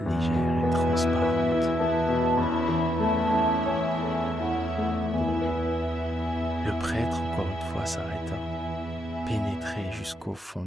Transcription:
<<
  \new Staff \with { instrumentName = "Flute section" } { \time 4/4 \key e \major \tempo 4 = 45 gis''4. a''8 b''8 a''8 gis''8 fis''8 | gis''1 | }
  \new Staff \with { instrumentName = "Violin section" } { \time 4/4 \key e \major r8 <e' e''>4 <e' e''>8 <e' e''>8 <e' e''>4 <e' e''>8 | <e' e''>1 | }
  \new Staff \with { instrumentName = "Viola section" } { \time 4/4 \key e \major r8 <b e'>4 <b e'>8 <cis' e'>8 <cis' e'>4 <cis' e'>8 | <b e'>1 | }
  \new Staff \with { instrumentName = "Grand piano" } { \time 4/4 \key e \major e,16 b,16 b16 e'16 b'16 e'16 b16 b,16 e,16 e16 a16 e'16 cis''16 a'16 e'16 a16 | <e, e b e' b' e''>1 | }
  \new Staff \with { instrumentName = "Cello section" } { \clef bass \time 4/4 \key e \major e,4 e,4 e,4 e,4 | e,1 | }
>>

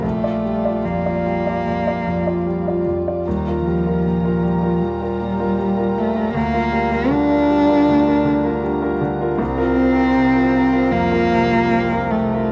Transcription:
<<
  \new Staff \with { instrumentName = "Grand piano" } { \time 4/4 \key bes \major \tempo 4 = 78 bes,,16 <f' d''>16 g16 <f' d''>16 f,16 <f' d''>16 g16 <f' d''>16 f,16 <f' d''>16 f,16 <f' d''>16 g16 <f' d''>16 f,16 <f' d''>16 | ees,16 <f' bes'>16 g16 <f' bes'>16 bes,16 <f' bes'>16 g16 <f' bes'>16 bes,16 <f' bes'>16 bes,16 <f' bes'>16 g16 <f' bes'>16 bes,16 <f' bes'>16 | d,16 <f' bes'>16 g16 <f' bes'>16 d16 <f' bes'>16 g16 <f' bes'>16 d,16 <f' bes'>16 d16 <f' bes'>16 g16 <f' bes'>16 d16 <f' bes'>16 | c,16 <f' bes'>16 c'16 <f' bes'>16 c16 <f' bes'>16 c'16 <f' bes'>16 f,16 <f' bes'>16 c16 <f' bes'>16 c'16 <f' bes'>16 c16 <f' bes'>16 | }
  \new Staff \with { instrumentName = "String section" } { \time 4/4 \key bes \major << { <f' d''>1 | <f' bes''>1~ | <f' bes''>1 | <f' bes''>1 | } \\ { g1~ | g1 | g1 | c'1 | } >> }
  \new Staff \with { instrumentName = "Cello" } { \time 4/4 \key bes \major a4 bes2~ bes8 r8 | g8 f4. g4. a8 | bes4 d'2~ d'8 r8 | c'2 bes4. a8 | }
>>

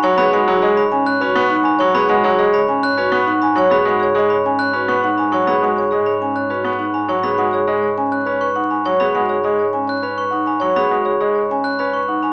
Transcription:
<<
  \new Staff \with { instrumentName = "Glockenspiel" } { \time 3/4 \key gis \minor \tempo 4 = 102 cis'''16 b''16 r8. b''16 r16 fis'''16 b''16 cis'''16 r16 b''16 | cis'''16 b''16 r8. b''16 r16 fis'''16 b''16 cis'''16 r16 b''16 | cis'''16 b''16 r8. b''16 r16 fis'''16 b''16 cis'''16 r16 b''16 | cis'''16 b''16 r8. b''16 r16 fis'''16 b''16 cis'''16 r16 b''16 |
cis'''16 b''16 r4 r16 fis'''16 b''16 cis'''16 r16 b''16 | cis'''16 b''16 r4 r16 fis'''16 b''16 cis'''16 r16 b''16 | cis'''16 b''16 r4 r16 fis'''16 b''16 cis'''16 r16 b''16 | }
  \new Staff \with { instrumentName = "Marimba" } { \time 3/4 \key gis \minor cis''16 r16 fis''16 cis''16 dis''16 r16 gis''16 cis''16 b'16 r16 fis''16 gis''16 | cis''16 r16 fis''16 cis''16 dis''16 r16 gis''16 cis''16 b'16 r16 fis''16 gis''16 | cis''16 r16 fis''16 cis''16 dis''16 r16 gis''16 cis''16 b'16 r16 fis''16 gis''16 | cis''16 r16 fis''16 cis''16 dis''16 r16 gis''16 cis''16 b'16 r16 fis''16 gis''16 |
cis''16 r16 fis''16 cis''16 dis''16 r16 gis''16 cis''16 b'16 r16 fis''16 gis''16 | cis''16 r16 fis''16 cis''16 dis''16 r16 gis''16 cis''16 b'16 r16 fis''16 gis''16 | cis''16 r16 fis''16 cis''16 dis''16 r16 gis''16 cis''16 b'16 r16 fis''16 gis''16 | }
  \new Staff \with { instrumentName = "Vibraphone" } { \time 3/4 \key gis \minor cis''16 gis'16 fis'16 gis'16 gis'16 cis''16 cis'16 r16 fis'16 b'16 dis'16 r16 | cis''16 gis'16 fis'16 gis'16 gis'16 cis''16 cis'16 r16 fis'16 b'16 dis'16 r16 | cis''16 gis'16 fis'16 gis'16 gis'16 cis''16 cis'16 r16 fis'16 b'16 dis'16 r16 | cis''16 gis'16 fis'16 gis'16 gis'16 cis''16 cis'16 r16 fis'16 b'16 dis'16 r16 |
cis''16 gis'16 fis'16 gis'16 gis'16 cis''16 cis'16 r8 b'16 dis'16 r16 | cis''16 gis'16 fis'16 gis'16 gis'16 cis''16 cis'16 r8 b'16 dis'16 r16 | cis''16 gis'16 fis'16 gis'16 gis'16 cis''16 cis'16 r8 b'16 dis'16 r16 | }
  \new Staff \with { instrumentName = "Grand piano" } { \clef bass \time 3/4 \key gis \minor fis16 b16 gis16 fis16 gis16 r8. cis'16 b16 r8 | fis16 b16 gis16 fis16 gis16 r8. cis'16 b16 r8 | fis16 b16 gis16 r16 gis16 r8. cis'16 b16 r8 | fis16 b16 gis16 r16 gis16 r8. cis'16 b16 r8 |
fis16 b16 gis16 r16 gis16 r8. cis'16 r8. | fis16 b16 gis16 r16 gis16 r8. cis'16 r8. | fis16 b16 gis16 r16 gis16 r8. cis'16 r8. | }
  \new Staff \with { instrumentName = "Double bass section" } { \clef bass \time 3/4 \key gis \minor gis,2.~ | gis,2.~ | gis,2.~ | gis,2.~ |
gis,2.~ | gis,2.~ | gis,2. | }
>>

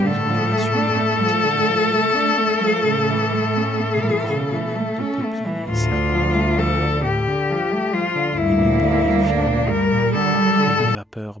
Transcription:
<<
  \new Staff \with { instrumentName = "Cello" } { \time 12/8 \key d \minor \tempo 4. = 43 a'1~ a'4. r8 | f'4 a'8 g'4 f'8 e'4 d'8 bes'8 a'4 | }
  \new Staff \with { instrumentName = "Cello" } { \time 12/8 \key d \minor a1~ a4~ a16 r8. | r2. bes4. g4. | }
  \new Staff \with { instrumentName = "Cello" } { \clef bass \time 12/8 \key d \minor d16 f16 a16 d'16 a16 f16 d16 f16 a16 d'16 a16 f16 cis16 e16 a16 cis'16 a16 e16 cis16 e16 a16 cis'16 a16 e16 | a,16 d16 f16 a16 f16 d16 a,16 d16 f16 a16 f16 d16 g,16 bes,16 d16 g16 d16 bes,16 g,16 bes,16 d16 g16 d16 bes,16 | }
  \new Staff \with { instrumentName = "Cello" } { \clef bass \time 12/8 \key d \minor a,4. r4. a,4. r4. | d,4. r4. d,4. r4. | }
>>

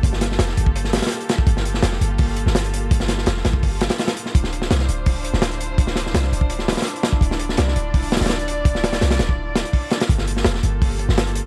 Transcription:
<<
  \new Staff \with { instrumentName = "String section" } { \time 4/4 \key g \dorian \tempo 4 = 167 << { <g' a'>1~ | <g' a'>1~ | <g' a'>1 | c''1~ |
c''1 | d''1~ | d''1 | <g' a'>1 | } \\ { <bes f'>1~ | <bes f'>1~ | <bes f'>1 | <d' e'>1~ |
<d' e'>1~ | <d' e'>1~ | <d' e'>1 | <bes f'>1 | } >> }
  \new Staff \with { instrumentName = "808-style bass" } { \clef bass \time 4/4 \key g \dorian g,,4 f,,8 g,,4~ g,,16 r4 r16 | g,,4 f,,8 g,,4~ g,,16 g,,4~ g,,16 | g,,4 f,,8 g,,4~ g,,16 r4 r16 | d,,4 c,8 d,,4~ d,,16 d,,4~ d,,16 |
d,,4 c,8 d,,4~ d,,16 r4 r16 | d,,4 c,8 d,,4~ d,,16 d,,4~ d,,16 | d,,4 c,8 d,,4~ d,,16 r4 r16 | g,,4 f,,8 g,,4~ g,,16 g,,4~ g,,16 | }
  \new DrumStaff \with { instrumentName = "Drums" } \drummode { \time 4/4 <hh bd>16 sn16 <hh sn>16 sn16 <hh sn>16 sn16 hh16 bd16 hh16 sn16 <hh sn>32 <hh sn>32 <hh sn>32 <hh sn>32 hh16 hh16 <hh sn>16 bd16 | <hh bd>16 sn16 hh16 sn16 <hh sn>16 sn16 hh8 <hho bd>8 hh16 sn16 <hh sn>16 hh16 hh8 | <hh bd>16 sn16 <hh sn>16 sn16 <hh sn>16 sn16 <hh sn>16 bd16 <hho bd>8 <hh sn>16 <hh sn>16 <hh sn>16 <hh sn>16 hh16 sn16 | <hh bd>16 sn16 hh16 sn16 <hh sn>16 sn16 hh8 <hho bd>8 hh16 sn16 <hh sn>16 hh16 hh8 |
<hh bd>16 sn16 <hh sn>16 sn16 <hh sn>16 sn16 hh16 bd16 hh16 sn16 <hh sn>32 <hh sn>32 <hh sn>32 <hh sn>32 hh16 hh16 <hh sn>16 bd16 | <hh bd>16 sn16 hh16 sn16 <hh sn>16 sn16 hh8 <hho bd>8 <hh sn>32 <hh sn>32 <hh sn>32 <hh sn>32 <hh sn>16 hh16 hh8 | <hh bd>16 sn16 <hh sn>16 <hh sn>16 <hh sn>16 <hh sn>16 <hh sn>16 bd16 r8 <hh sn>16 hh16 <hho bd>8 <hh sn>16 <hh sn>16 | <hh bd>16 sn16 hh16 sn16 <hh sn>16 sn16 hh8 <hho bd>8 hh16 sn16 <hh sn>16 hh16 hh8 | }
>>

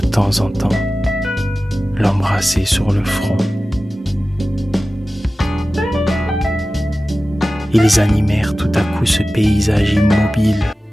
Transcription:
<<
  \new Staff \with { instrumentName = "Electric slide guitar" } { \time 4/4 \key a \major \tempo 4 = 89 r4 e''8 e''16 b'4. e''8.~ | e''8 e''2 r4. | r8 b'16 d''16 e''16 g''16 e''4 r4 g''8~ | g''4. e''8 g''8 e''16 d''16 e''4 | }
  \new Staff \with { instrumentName = "Clean electric guitar" } { \time 4/4 \key a \major r1 | r1 | <fis b d' gis'>16 r8. <fis b d' gis'>16 r4. r16 <fis b d' gis'>16 r8 <b d' gis'>16 | r4 <fis b d' gis'>16 r4. r16 <fis b d' gis'>16 r8 <b d' gis'>16 | }
  \new Staff \with { instrumentName = "Reed electric piano" } { \time 4/4 \key a \major <g b cis'>8 <g b cis'>16 <g b cis'>4. r16 <g b cis'>4~ <g b cis'>16 r16 | <g b cis'>8 <g b cis'>16 <g b cis'>4. r16 <g b cis'>4~ <g b cis'>16 r16 | <fis gis d'>8 <fis gis d'>16 <fis gis d'>4. r16 <fis gis d'>4~ <fis gis d'>16 r16 | <fis gis d'>8 <fis gis d'>16 <fis gis d'>4. r16 <fis gis d'>4~ <fis gis d'>16 r16 | }
  \new Staff \with { instrumentName = "Fingered electric bass" } { \clef bass \time 4/4 \key a \major a,,8. a,,4~ a,,16 g,,2 | g,,8. a,4~ a,16 g,,2 | e,,8. e,,4~ e,,16 d,2 | d,8. e,4~ e,16 d,2 | }
  \new DrumStaff \with { instrumentName = "Drums" } \drummode { \time 4/4 <hh bd>16 <hh sn>16 hh16 hh16 <hh sn>8 <hh bd>16 hh16 hh16 hh16 hh8 <hh sn>16 <hh sn>16 hho16 bd16 | <hh bd>16 <hh sn>16 hh16 hh16 <hh sn>8 <hh bd>16 hh16 hh8 hh16 hh16 <hh sn>8 hho16 bd16 | <hh bd>16 hh16 hh16 hh16 <hh sn>8 <hh bd>16 hh16 hh16 hh16 hh8 <hh sn>16 <hh sn>16 hho16 bd16 | <hh bd>16 hh16 hh16 hh16 <hh sn>8 <hh bd>16 hh16 hh8 <hh bd>16 <hh sn>16 <hh sn>8 hho16 bd16 | }
>>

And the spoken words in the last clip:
temps en temps l'embrassait sur le front. Ils animèrent tout à coup ce paysage immobile